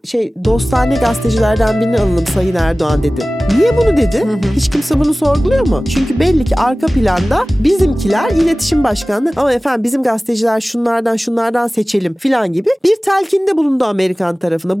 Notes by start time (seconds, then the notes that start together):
0.44 C2 B2 D4 E4 G4, kick, closed hi-hat
0.75 E5, kick, closed hi-hat
0.95 B1 D5, closed hi-hat
1.06 snare, clap, closed hi-hat
1.26 C2
1.36 C5, closed hi-hat
1.56 kick, closed hi-hat
1.67 E5, closed hi-hat
1.97 B1, kick, snare, closed hi-hat
2.18 closed hi-hat
2.27 C2, snare, clap, closed hi-hat
2.59 B1, kick, closed hi-hat
2.79 closed hi-hat
2.88 C2 B3 D4 E4 G4, kick, closed hi-hat
3.20 E5, closed hi-hat
3.40 B1 D5, kick, closed hi-hat
3.50 D2 E5, snare, clap, closed hi-hat
3.71 D2
3.81 E5, kick, closed hi-hat
4.01 kick, closed hi-hat
4.12 closed hi-hat
4.43 C2, snare, closed hi-hat
4.63 kick, closed hi-hat
4.73 snare, clap, closed hi-hat
4.93 C3, kick
5.04 closed hi-hat
5.25 G1, closed hi-hat
5.33 F1 G3 C4 D4 G4, kick, closed hi-hat
5.40 A3
5.65 kick, closed hi-hat
5.86 E1, closed hi-hat
5.96 F1, snare, clap, closed hi-hat
6.16 F1
6.27 closed hi-hat
6.46 kick, closed hi-hat
6.57 closed hi-hat
6.87 E1, kick, snare, closed hi-hat
7.08 closed hi-hat
7.17 F1, snare, clap, closed hi-hat
7.49 G1, kick, closed hi-hat
7.69 closed hi-hat
7.79 F1 A3 C4 D4 G4, kick, closed hi-hat
8.10 E5, closed hi-hat
8.30 E1 D5, kick, closed hi-hat
8.40 G1, snare, clap, closed hi-hat
8.61 G1
8.71 F5, kick, closed hi-hat
8.91 kick, closed hi-hat
9.01 C5, closed hi-hat
9.32 F1, snare, closed hi-hat
9.52 kick, closed hi-hat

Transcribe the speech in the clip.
Şey dostane gazetecilerden birini alalım Sayın Erdoğan dedi. Niye bunu dedi? Hiç kimse bunu sorguluyor mu? Çünkü belli ki arka planda bizimkiler iletişim başkanlığı ama efendim bizim gazeteciler şunlardan şunlardan seçelim filan gibi bir telkinde bulundu Amerikan tarafına.